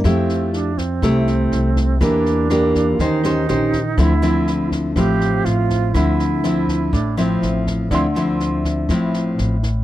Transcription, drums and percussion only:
0.04 kick, cross-stick, snare
0.29 snare
0.53 snare
0.78 kick, snare
1.02 kick, cross-stick, snare
1.27 snare
1.52 snare
1.76 kick, snare
2.01 kick, cross-stick, snare
2.25 snare
2.50 cross-stick, snare
2.75 kick, snare
2.99 kick, snare
3.24 cross-stick, snare
3.48 snare
3.73 kick, snare
3.98 kick, cross-stick, snare
4.22 snare
4.47 snare
4.71 kick, snare
4.96 kick, cross-stick, snare
5.21 snare
5.45 snare
5.70 kick, snare
5.94 kick, cross-stick, snare
6.19 snare
6.44 cross-stick, snare
6.68 kick, snare
6.93 kick, snare
7.18 cross-stick, snare
7.42 snare
7.66 kick, snare
7.91 kick, cross-stick, snare
8.15 snare
8.40 snare
8.64 kick, snare
8.89 kick, cross-stick, snare
9.14 snare
9.38 snare
9.63 kick, snare

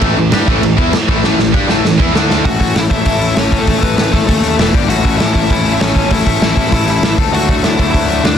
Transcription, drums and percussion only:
0.01 kick, crash
0.32 snare, crash
0.48 kick
0.63 crash
0.78 kick
0.93 snare, crash
1.09 kick
1.24 snare
1.39 snare
1.54 kick
1.69 snare
1.85 snare
2.00 kick
2.15 snare
2.30 snare
2.45 kick, open hi-hat
2.61 kick, open hi-hat
2.76 snare, open hi-hat
2.91 kick, open hi-hat
3.05 kick, open hi-hat
3.21 open hi-hat
3.37 snare, open hi-hat
3.52 kick, open hi-hat
3.67 kick, open hi-hat
3.83 kick, open hi-hat
3.98 snare, open hi-hat
4.13 kick, open hi-hat
4.29 kick, open hi-hat
4.44 open hi-hat
4.59 snare, open hi-hat
4.74 kick, open hi-hat
4.90 open hi-hat
5.05 kick, open hi-hat
5.20 snare, open hi-hat
5.35 kick, open hi-hat
5.50 kick, open hi-hat
5.65 open hi-hat
5.81 snare, open hi-hat
5.96 kick, open hi-hat
6.11 kick, open hi-hat
6.26 kick, open hi-hat
6.42 snare, open hi-hat
6.57 kick, open hi-hat
6.72 kick, open hi-hat
6.87 open hi-hat
7.03 snare, open hi-hat
7.18 kick, open hi-hat
7.34 open hi-hat
7.49 kick, open hi-hat
7.64 snare, open hi-hat
7.79 kick, open hi-hat
7.94 kick, open hi-hat
8.10 open hi-hat
8.25 snare, open hi-hat

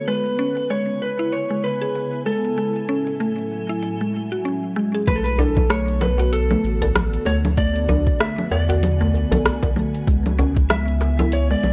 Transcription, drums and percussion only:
0.08 open hi-hat
0.26 open hi-hat
0.57 open hi-hat
0.70 open hi-hat
1.19 open hi-hat
1.33 open hi-hat
1.82 open hi-hat
1.95 open hi-hat
2.45 open hi-hat
2.58 open hi-hat
2.76 open hi-hat
3.07 open hi-hat
3.20 open hi-hat
3.38 open hi-hat
3.69 open hi-hat
3.83 open hi-hat
4.01 open hi-hat
4.32 open hi-hat
4.45 open hi-hat
4.94 open hi-hat
5.07 kick, open hi-hat, low conga, shaker
5.26 open hi-hat
5.38 djembe slap, djembe bass, shaker
5.57 kick, low conga, shaker
5.70 cross-stick, open hi-hat, shaker
5.88 open hi-hat
6.01 cross-stick, djembe slap, low conga, shaker
6.18 open hi-hat, djembe tone, shaker
6.33 open hi-hat, shaker
6.50 djembe slap, low conga, shaker
6.64 shaker
6.82 open hi-hat, djembe bass, shaker
6.96 cross-stick, open hi-hat, low conga, shaker
7.13 open hi-hat, shaker
7.25 djembe slap, djembe tone, shaker
7.45 open hi-hat, low conga, shaker
7.57 kick, open hi-hat, shaker
7.76 open hi-hat
7.89 djembe slap, djembe bass, low conga, shaker
8.07 kick, shaker
8.20 cross-stick, open hi-hat, shaker
8.38 open hi-hat, low conga
8.51 djembe slap, shaker
8.69 open hi-hat, djembe tone, shaker
8.83 open hi-hat, low conga, shaker
9.01 djembe tone, shaker
9.14 djembe tone, shaker
9.31 open hi-hat, djembe slap, djembe bass, low conga, shaker
9.46 cross-stick, open hi-hat, shaker
9.63 kick, open hi-hat, djembe slap, djembe bass, shaker
9.76 low conga, shaker
9.95 open hi-hat, shaker
10.07 kick, open hi-hat, shaker
10.26 open hi-hat, low conga
10.39 djembe slap, djembe bass, shaker
10.57 kick, shaker
10.70 cross-stick, open hi-hat, low conga, shaker
10.88 open hi-hat
11.01 cross-stick, djembe slap, shaker
11.19 open hi-hat, djembe tone, low conga, shaker
11.32 open hi-hat, shaker
11.50 djembe slap, shaker
11.63 low conga, shaker

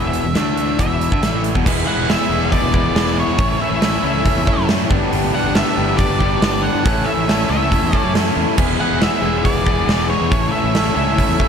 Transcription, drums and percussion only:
0.13 closed hi-hat
0.35 snare, closed hi-hat
0.57 closed hi-hat
0.79 kick, closed hi-hat
1.01 closed hi-hat
1.12 kick
1.23 snare, closed hi-hat
1.44 closed hi-hat
1.55 kick
1.66 kick, crash
2.09 snare, open hi-hat
2.52 kick, open hi-hat
2.74 kick
2.96 snare, open hi-hat
3.38 kick, open hi-hat
3.82 snare, open hi-hat
4.25 kick, open hi-hat
4.47 kick
4.69 snare, open hi-hat
4.91 kick
5.13 open hi-hat
5.55 snare, open hi-hat
5.98 kick, open hi-hat
6.20 kick
6.42 snare, open hi-hat
6.86 kick, open hi-hat
7.29 snare, open hi-hat
7.72 kick, open hi-hat
7.93 kick
8.15 snare, open hi-hat
8.58 kick, crash
9.01 snare, open hi-hat
9.45 kick, open hi-hat
9.67 kick
9.89 snare, open hi-hat
10.32 kick, open hi-hat
10.75 snare, open hi-hat
11.18 kick, open hi-hat
11.40 kick

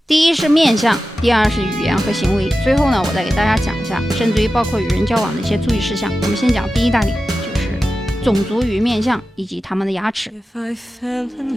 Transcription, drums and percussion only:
0.39 snare
0.65 snare
0.78 snare
0.91 snare
1.18 mid tom
1.45 kick, closed hi-hat
1.72 closed hi-hat
1.98 snare, closed hi-hat
2.24 kick, closed hi-hat
2.51 kick, closed hi-hat
2.77 kick, closed hi-hat
2.91 closed hi-hat
3.04 snare, closed hi-hat
3.31 kick, closed hi-hat
3.57 kick, closed hi-hat
3.84 closed hi-hat
4.10 snare, closed hi-hat
4.24 closed hi-hat
4.37 kick, closed hi-hat
4.63 closed hi-hat
4.90 kick, closed hi-hat
5.16 snare, closed hi-hat
5.43 closed hi-hat
5.69 kick, closed hi-hat
5.96 closed hi-hat
6.22 snare, closed hi-hat
6.49 kick, closed hi-hat
6.76 kick, closed hi-hat
7.02 kick, closed hi-hat
7.29 snare, closed hi-hat
7.55 kick, closed hi-hat
7.82 kick, closed hi-hat
8.08 kick, closed hi-hat
8.35 snare, closed hi-hat
8.61 kick, closed hi-hat
8.88 snare
9.01 snare
9.15 high tom
9.41 mid tom
9.54 mid tom
9.68 floor tom
9.81 floor tom

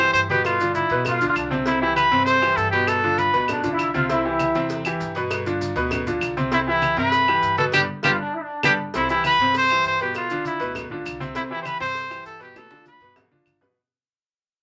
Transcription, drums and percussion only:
0.00 claves
0.14 cowbell, high conga, maracas
0.29 cowbell, high conga, maracas
0.45 cowbell, high conga, claves, maracas
0.60 high conga, maracas
0.75 cowbell, high conga, maracas
0.90 cowbell, high conga, maracas
1.05 cowbell, high conga, low conga, claves, maracas
1.21 high conga, maracas
1.35 cowbell, high conga, claves, maracas
1.51 high conga, maracas
1.66 cowbell, high conga, maracas
1.81 high conga
1.96 cowbell, high conga, claves, maracas
2.12 cowbell, maracas
2.27 cowbell, high conga, maracas
2.43 high conga, claves
2.57 cowbell, high conga, maracas
2.73 cowbell, maracas
2.87 cowbell, high conga, claves, maracas
3.03 high conga
3.18 cowbell, high conga, maracas
3.33 cowbell, high conga, maracas
3.48 cowbell, high conga, low conga, claves, maracas
3.63 high conga, low conga, maracas
3.79 cowbell, high conga, claves, maracas
3.94 high conga, maracas
4.09 cowbell, high conga, maracas
4.25 high conga
4.39 cowbell, high conga, claves, maracas
4.55 cowbell, maracas
4.69 cowbell, high conga, maracas
4.85 high conga, claves, maracas
5.00 cowbell, high conga, maracas
5.15 cowbell, maracas
5.31 cowbell, high conga, claves, maracas
5.46 high conga, maracas
5.61 cowbell, high conga, maracas
5.76 cowbell, high conga, maracas
5.91 cowbell, high conga, low conga, claves, maracas
6.07 high conga, low conga, maracas
6.21 cowbell, high conga, claves, maracas
6.37 high conga, maracas
6.52 cowbell, high conga, maracas
6.67 high conga
6.82 cowbell, high conga, claves, maracas
6.97 cowbell, maracas
7.12 cowbell, high conga, maracas
7.28 high conga, claves
7.43 cowbell, high conga, maracas
7.58 cowbell, high conga, maracas
7.72 cowbell, high conga, claves, maracas
8.03 cowbell, high conga, claves, maracas
8.63 cowbell, high conga, claves, maracas
8.94 cowbell, high conga, maracas
9.09 high conga, maracas
9.24 cowbell, high conga, claves, maracas
9.39 cowbell, maracas
9.54 cowbell, high conga, maracas
9.69 high conga, claves, maracas
9.84 cowbell, high conga, maracas
9.99 cowbell, maracas
10.14 cowbell, high conga, claves, maracas
10.30 high conga, maracas
10.45 cowbell, high conga, maracas
10.60 cowbell, high conga, maracas
10.75 cowbell, high conga, low conga, claves, maracas
10.90 high conga, low conga
11.05 cowbell, high conga, claves, maracas
11.20 high conga, maracas
11.35 cowbell, high conga, maracas
11.50 high conga
11.65 cowbell, high conga, claves, maracas
11.80 cowbell, maracas
11.95 cowbell, high conga, maracas
12.10 high conga, claves, maracas
12.25 cowbell, high conga, maracas
12.41 cowbell, maracas
12.55 cowbell, high bongo, high conga, claves, maracas
12.71 high bongo, high conga
12.85 cowbell, high bongo, high conga, maracas
13.01 cowbell, high conga, maracas
13.16 cowbell, low bongo, high conga, low conga, claves, maracas
13.32 high conga
13.46 cowbell, high conga, claves, maracas
13.61 low bongo, low conga, maracas

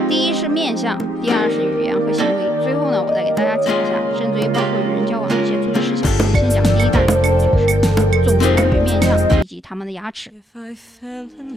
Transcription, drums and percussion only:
1.00 high bongo
3.37 high bongo
4.42 high bongo
5.75 high bongo
6.05 kick, crash, shaker
6.20 high bongo, shaker
6.34 kick, claves
6.50 shaker
6.65 snare, shaker
6.80 claves, shaker
6.94 kick
7.08 high bongo, shaker
7.24 claves, shaker
7.39 shaker
7.53 kick
7.68 claves, shaker
7.83 snare, shaker
7.97 high bongo, shaker
8.13 claves
8.28 shaker
8.43 shaker
8.57 high bongo, claves, shaker
8.72 kick
8.88 shaker
9.02 snare, claves, shaker
9.18 shaker
9.31 kick

